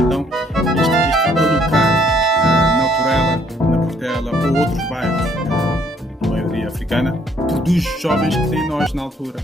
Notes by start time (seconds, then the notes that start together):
0.31 B4 D#5
0.54 F#1 F#2 D#3 A3 B3 F#4 C#5 E5
0.66 E5 G#5
0.77 E2 D3 E3 A3 B3 E4 E5 A5
0.84 B5
0.92 F5 A5
1.12 E5 G5
1.24 E2 D3 E3 G#3 B3 E4 D5 F5
1.36 C5 E5
1.55 F#1
1.60 G1 E5 G#5
1.66 G#1
1.71 A1 A2 C3 G3 A3 E4 E5 A5
2.42 E1 E2 C3 G3 A3 E4
3.13 A1 A2 C3 G3 A3 E4
3.60 A1 A2 C3 E3 A3 E4
4.08 C5
4.32 E1 E2 C3 E3 A3 E4 D5
4.43 E5
4.54 A#1 A#2 D3 A3 A#3 F4 F5
4.78 G5
5.01 F1 F2 D3 A3 A#3 F4 E5
5.25 D5
5.34 F#1 C5
5.39 G1
5.46 G#1
5.50 A1 A2 C3 F3 A3 F4 D5
6.21 A1 A2 C3 F3 A3 F4
6.44 D2 D3 F3 A3 E4
6.90 A1 A2 D3 F3 A3 E4
7.37 C2 C3 G3 A#3 E4
7.85 C5
8.09 G1 G2 C3 G3 A#3 E4 E5 F5
8.15 E5
8.21 G5
8.32 B1 B2 D#3 F#3 B3 F#4 G#5
8.56 A#5
8.79 F#1 F#2 D#3 F#3 B3 F#4 F#5